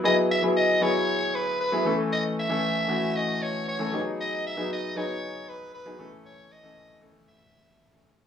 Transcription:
X:1
M:4/4
L:1/16
Q:1/4=116
K:Alyd
V:1 name="Soprano saxophone"
d2 e2 d2 c4 B2 B3 z | d2 e6 d2 c2 c3 z | d2 e2 d2 c4 B2 B3 z | c2 d4 z2 e6 z2 |]
V:2 name="Grand piano"
[F,B,EG]2 z [F,B,EG]2 z [F,B,EG]4- [F,B,EG] z2 [F,B,EG] [E,A,CA]2- | [E,A,CA]2 z [E,A,CA]2 z [E,A,CF]4- [E,A,CF] z2 [E,A,CA] [F,B,D=G^G]2- | [F,B,D=G^G]2 z [F,B,DG]2 z [F,B,DG]4- [F,B,DG] z2 [F,B,DG] [E,A,CA]2- | [E,A,CA]2 z [E,A,CA]2 z [E,A,CA]4- [E,A,CA] z2 [E,A,CA]2 z |]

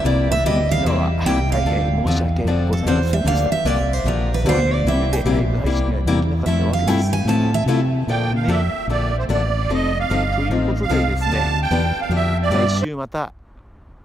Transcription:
X:1
M:4/4
L:1/8
Q:"Swing" 1/4=149
K:F
V:1 name="Accordion"
z8 | z8 | z8 | z8 |
z8 | g f e2 d c d2 | _e f3 z f2 a- | a g2 f e d2 z |]
V:2 name="Steel-string acoustic guitar"
d e _e f =e2 g f- | f2 z3 A c e | f e d c B =B c d | e g z6 |
e f g _a =a e z2 | z8 | z8 | z8 |]
V:3 name="Steel-string acoustic guitar"
[C,G,B,EG] z [C,G,B,EG] z [C,G,B,EG] z [C,G,B,EG] z | [D,F,CDA] z [D,F,CDA] z [D,F,CDA] z [D,F,CDA] z | [D,F,B,DG] z [D,F,B,DG] z [D,F,B,DG] z [D,F,B,DG] z | [C,G,B,EG] z [C,G,B,EG] z [C,G,B,EG] z [C,G,B,EG] z |
[F,A,CEA] z [F,A,CEA] z [F,A,CEA] z [F,A,CEA] z | [D,F,B,DA] z [D,F,B,DA] z [D,F,B,DA] z [D,F,B,DA] z | [F,C_EA] z [F,CEA] z [F,CEA] z [F,CEA] z | [D,F,=B,DG] z [D,F,B,DG] z [D,F,B,DG] z [D,F,B,DG] z |]
V:4 name="Fingered electric bass" clef=bass
C,,2 D,,2 E,,2 C,,2 | D,,2 E,,2 F,,2 E,,2 | D,, z C,,2 B,,,2 D,,2 | C,,2 B,,,2 C,,2 E,,2 |
F,,2 G,,2 A,,2 C,2 | B,,2 F,, z B,,,2 A,,,2 | F,,,2 G,,,2 A,,,2 C,,2 | D,,2 E,, z F,,2 G,,2 |]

